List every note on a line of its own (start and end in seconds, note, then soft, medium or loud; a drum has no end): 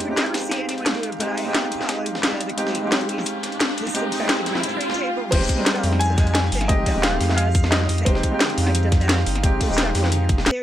0.00 0.08 G#3 medium
0.00 4.94 G#3 medium
0.00 0.09 C4 medium
0.00 0.10 D#4 medium
0.00 4.94 D#4 medium
0.00 0.11 G4 medium
0.00 4.94 F5 medium
0.00 closed hi-hat medium
0.00 riser medium
0.08 1.18 G#3 medium
0.08 1.18 C4 medium
0.08 1.19 D#4 medium
0.08 1.19 G4 loud
0.17 snare loud
0.17 closed hi-hat medium
0.26 closed hi-hat soft
0.34 1.02 F2 medium
0.34 snare loud
0.34 closed hi-hat medium
0.51 snare loud
0.51 closed hi-hat medium
0.51 closed hi-hat loud
0.69 snare soft
0.69 closed hi-hat medium
0.78 closed hi-hat soft
0.86 snare loud
0.86 closed hi-hat medium
0.86 closed hi-hat loud
0.95 snare soft
1.03 1.36 G1 medium
1.03 closed hi-hat medium
1.12 closed hi-hat soft
1.20 1.43 G#3 medium
1.20 1.44 C4 medium
1.20 1.45 D#4 medium
1.20 1.45 G4 medium
1.20 closed hi-hat medium
1.37 closed hi-hat medium
1.37 open hi-hat medium
1.45 1.71 D#1 medium
1.45 2.55 G#3 medium
1.45 2.55 C4 medium
1.45 2.56 D#4 medium
1.45 2.57 G4 loud
1.54 snare loud
1.54 closed hi-hat medium
1.72 2.39 F2 medium
1.72 closed hi-hat medium
1.81 snare soft
1.89 snare loud
1.89 closed hi-hat medium
1.89 closed hi-hat loud
2.06 closed hi-hat medium
2.15 snare medium
2.23 snare loud
2.23 closed hi-hat medium
2.32 snare soft
2.41 closed hi-hat medium
2.49 closed hi-hat soft
2.57 2.73 F1 loud
2.57 2.81 G#3 medium
2.57 2.82 C4 medium
2.57 2.82 D#4 medium
2.57 2.82 G4 loud
2.57 closed hi-hat medium
2.67 snare soft
2.75 closed hi-hat medium
2.82 3.92 G#3 medium
2.82 3.93 C4 medium
2.82 3.93 D#4 medium
2.82 3.94 G4 loud
2.92 snare loud
2.92 closed hi-hat medium
3.01 closed hi-hat soft
3.09 3.76 F2 medium
3.09 closed hi-hat medium
3.18 snare soft
3.26 closed hi-hat medium
3.43 snare soft
3.43 closed hi-hat medium
3.52 closed hi-hat soft
3.60 snare loud
3.60 closed hi-hat medium
3.69 snare medium
3.78 4.11 G1 medium
3.78 closed hi-hat medium
3.87 snare soft
3.87 closed hi-hat soft
3.94 4.18 G#3 medium
3.94 4.19 C4 medium
3.94 4.19 D#4 medium
3.94 4.19 G4 loud
3.94 closed hi-hat medium
4.12 closed hi-hat medium
4.12 open hi-hat medium
4.19 4.45 D#1 loud
4.19 4.97 G#3 medium
4.19 4.98 C4 medium
4.19 4.98 D#4 medium
4.19 4.99 G4 loud
4.29 snare loud
4.29 closed hi-hat medium
4.46 4.98 F2 medium
4.46 snare medium
4.46 closed hi-hat medium
4.55 snare soft
4.63 closed hi-hat medium
4.63 swell medium
4.81 closed hi-hat medium
4.90 snare medium
4.90 snare soft
5.31 5.48 F1 loud
5.31 10.51 F3 medium
5.31 5.55 G#3 medium
5.31 5.56 C4 medium
5.31 10.51 D#4 medium
5.31 5.56 D#4 medium
5.31 5.57 G4 medium
5.31 5.96 C5 loud
5.31 10.51 F5 medium
5.31 kick loud
5.31 closed hi-hat medium
5.31 closed hi-hat loud
5.31 crash loud
5.41 snare medium
5.49 kick medium
5.49 closed hi-hat medium
5.57 6.68 G3 loud
5.57 6.66 G#3 medium
5.57 6.67 C4 medium
5.57 6.68 D#4 medium
5.66 snare loud
5.66 closed hi-hat loud
5.66 closed hi-hat medium
5.75 closed hi-hat soft
5.83 6.51 F2 medium
5.83 closed hi-hat medium
5.83 open hi-hat medium
5.92 snare soft
5.99 6.32 G#5 loud
5.99 closed hi-hat medium
6.18 kick loud
6.18 snare soft
6.18 closed hi-hat medium
6.27 closed hi-hat soft
6.34 6.70 G#5 loud
6.34 snare loud
6.34 closed hi-hat loud
6.34 closed hi-hat medium
6.44 snare medium
6.52 6.85 G1 medium
6.52 closed hi-hat medium
6.52 open hi-hat medium
6.61 snare soft
6.61 closed hi-hat soft
6.68 6.93 G#3 medium
6.68 6.93 C4 medium
6.68 6.93 D#4 medium
6.68 6.94 G4 loud
6.68 7.04 D#5 loud
6.68 kick loud
6.68 closed hi-hat loud
6.68 closed hi-hat medium
6.86 kick medium
6.86 closed hi-hat medium
6.86 open hi-hat medium
6.94 7.19 D#1 medium
6.94 8.04 G#3 medium
6.94 8.04 C4 medium
6.94 8.05 D#4 medium
6.94 8.05 G4 loud
7.02 7.35 F5 loud
7.02 snare loud
7.02 closed hi-hat medium
7.02 closed hi-hat loud
7.21 7.88 F2 loud
7.21 snare medium
7.21 closed hi-hat medium
7.21 open hi-hat medium
7.30 snare soft
7.37 7.73 F5 loud
7.37 closed hi-hat medium
7.37 closed hi-hat loud
7.55 kick loud
7.55 closed hi-hat medium
7.64 snare medium
7.64 snare soft
7.71 8.03 D#5 medium
7.71 snare loud
7.71 closed hi-hat medium
7.81 snare soft
7.89 8.05 F2 medium
7.89 closed hi-hat medium
7.89 open hi-hat medium
7.98 closed hi-hat soft
8.05 8.22 F1 loud
8.05 8.29 G#3 medium
8.05 8.30 C4 medium
8.05 8.30 D#4 medium
8.05 8.31 G4 loud
8.05 8.70 C5 medium
8.05 kick loud
8.05 closed hi-hat medium
8.15 snare medium
8.23 kick medium
8.23 closed hi-hat medium
8.31 9.41 G#3 medium
8.31 9.41 C4 medium
8.31 9.42 D#4 medium
8.31 9.42 G4 loud
8.41 snare loud
8.41 closed hi-hat medium
8.50 closed hi-hat soft
8.58 9.25 F2 loud
8.58 closed hi-hat medium
8.58 open hi-hat medium
8.67 snare soft
8.75 closed hi-hat medium
8.92 kick loud
8.92 snare soft
8.92 closed hi-hat medium
9.01 closed hi-hat soft
9.09 snare loud
9.09 closed hi-hat medium
9.18 snare medium
9.26 9.59 G1 medium
9.26 closed hi-hat medium
9.26 open hi-hat medium
9.35 snare soft
9.35 closed hi-hat soft
9.43 9.67 G#3 medium
9.43 9.67 C4 medium
9.43 9.68 D#4 medium
9.43 9.68 G4 loud
9.43 kick loud
9.43 closed hi-hat medium
9.61 kick medium
9.61 closed hi-hat medium
9.61 open hi-hat medium
9.68 9.94 D#1 medium
9.68 10.51 G#3 medium
9.68 10.51 C4 medium
9.68 10.51 D#4 medium
9.68 10.51 G4 loud
9.78 snare loud
9.78 closed hi-hat medium
9.95 10.31 F2 medium
9.95 snare medium
9.95 closed hi-hat medium
9.95 open hi-hat medium
10.04 snare soft
10.12 closed hi-hat medium
10.29 10.45 D#1 loud
10.29 kick loud
10.29 closed hi-hat medium
10.38 snare medium
10.38 snare soft
10.46 10.51 D#1 loud
10.46 snare loud
10.46 closed hi-hat medium